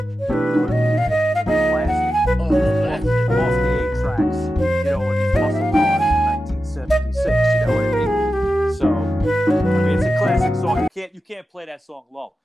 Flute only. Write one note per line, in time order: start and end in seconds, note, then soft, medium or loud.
0.20 0.35 C#5 medium
0.33 0.67 B4 medium
0.69 0.73 C#5 medium
0.69 0.99 D#5 medium
0.98 1.09 F5 medium
1.09 1.33 D#5 medium
1.35 1.41 F5 medium
1.48 1.84 D#5 medium
1.88 2.11 F#5 medium
2.13 2.24 G#5 medium
2.27 2.33 B4 loud
2.52 2.87 C#5 medium
3.04 3.27 B4 medium
3.29 4.15 B4 medium
4.59 4.82 C5 medium
4.85 4.96 C#5 medium
4.98 5.38 C5 medium
5.36 5.53 D#5 medium
5.54 5.63 E5 medium
5.61 5.72 F5 medium
5.73 5.97 G5 loud
5.99 6.35 G#5 medium
6.90 6.96 D#5 loud
7.15 7.30 C#5 medium
7.28 7.66 D#5 loud
7.67 7.95 C5 medium
7.93 8.08 A#4 medium
8.06 8.34 G#4 medium
8.33 8.71 G4 medium
9.24 9.52 B4 medium
9.51 9.62 C#5 medium
9.64 10.03 B4 medium
10.02 10.29 D#5 medium
10.28 10.39 F5 medium
10.40 10.46 F#5 loud
10.67 10.73 G#5 medium
10.75 10.81 F5 medium
10.80 10.88 F#5 loud